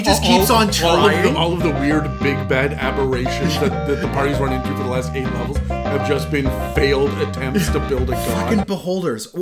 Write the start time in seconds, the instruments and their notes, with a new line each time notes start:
Already playing: felt piano D#5
0.08 fingered electric bass D#2, bombo low, bombo rim, high conga, long guiro
0.23 high conga
0.38 fingered electric bass D#2, transistor combo organ D#4 G4 C5, bombo low, bombo rim, low conga, short guiro
0.53 bombo rim, low conga, short guiro
0.68 fingered electric bass C2, cowbell, high conga, long guiro
0.83 clarinet F4, felt piano D5 F5
0.98 fingered electric bass G2, transistor combo organ D#4 G4 C5, clarinet G4, felt piano D#5 G5, cowbell, high conga, short guiro
1.14 clarinet G4, felt piano D#5 G5, short guiro
1.29 fingered electric bass D#2, cowbell, high conga, low conga, long guiro
1.59 fingered electric bass C2, clarinet D#4, transistor combo organ D#4 G4 D5, felt piano C5 D#5, cowbell, high conga, low timbale, short guiro
1.75 clarinet F4, felt piano D5 F5, short guiro
1.90 fingered electric bass C2, clarinet G4, felt piano D#5 G5, cowbell, high conga, long guiro
2.21 fingered electric bass G2, transistor combo organ D#4 G4 C5, cowbell, high conga, short guiro
2.36 short guiro
2.51 fingered electric bass D#2, cowbell, high conga, low conga, long guiro
2.82 fingered electric bass C2, transistor combo organ D#4 G4 C5, cowbell, high conga, low timbale, short guiro
2.97 short guiro
3.12 fingered electric bass A#1, cowbell, high conga, long guiro
3.26 clarinet F4, felt piano D5 F5
3.42 fingered electric bass F2, transistor combo organ D4 F4 A#4, cowbell, high conga, short guiro
3.56 clarinet G4, felt piano D#5 G5, short guiro
3.71 fingered electric bass D2, clarinet A#4, felt piano D5 G5, cowbell, high conga, low conga, long guiro
4.03 fingered electric bass A#1, transistor combo organ D4 F4 A#4, cowbell, high conga, low timbale, short guiro
4.13 clarinet A#4, felt piano F5 G5
4.18 clarinet F4, felt piano D5, short guiro
4.32 fingered electric bass C2, clarinet D#4, felt piano C5 D#5, cowbell, high conga, low conga, long guiro
4.48 clarinet G4, felt piano D#5 G5
4.64 fingered electric bass G2, transistor combo organ D#4 G4 C5, cowbell, high conga, short guiro
4.79 high conga, short guiro
4.95 fingered electric bass D#2, cowbell, high conga, low conga, long guiro
5.24 fingered electric bass C2, transistor combo organ D#4 G4 C5, cowbell, high conga, low conga, low timbale, short guiro
5.40 short guiro
5.55 fingered electric bass C2, bombo low, cowbell, high conga, long guiro
5.70 clarinet F4, felt piano D5 F5
5.85 fingered electric bass G2, transistor combo organ D#4 G4 C5, clarinet G4, felt piano D#5 G5, bombo rim, cowbell, high conga, short guiro
6.00 clarinet G4, felt piano D#5 G5, short guiro
6.16 fingered electric bass D#2, cowbell, high conga, low conga, long guiro
6.45 fingered electric bass C2, clarinet D#4, transistor combo organ D#4 G4 C5, felt piano C5 D#5, bombo low, bombo rim, cowbell, high conga, low timbale, short guiro
6.60 clarinet F4, felt piano D5 F5, short guiro
6.75 fingered electric bass C2, clarinet G4, felt piano D#5 G5, bombo low, cowbell, high conga, long guiro
7.06 fingered electric bass G2, transistor combo organ D#4 G4 C5, bombo rim, cowbell, high conga, short guiro
7.22 short guiro
7.36 fingered electric bass D#2, cowbell, high conga, low conga, long guiro
7.52 high conga
7.67 fingered electric bass C2, transistor combo organ D#4 G4 D5, bombo low, bombo rim, cowbell, high conga, short guiro
7.82 bombo rim, short guiro
7.97 fingered electric bass A#1, bombo low, cowbell, high conga, long guiro
8.11 clarinet F4, felt piano D5 F5
8.28 fingered electric bass F2, transistor combo organ D4 F4 A#4, bombo rim, cowbell, high conga, short guiro
8.44 short guiro
8.58 fingered electric bass D2, clarinet A#4, felt piano D5 G5, cowbell, high conga, low conga, long guiro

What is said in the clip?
just All- keeps on All of, trying. the, all of the weird big bad aberrations that, that the parties run into for the last eight levels have just been failed attempts to build a god. Fucking beholders.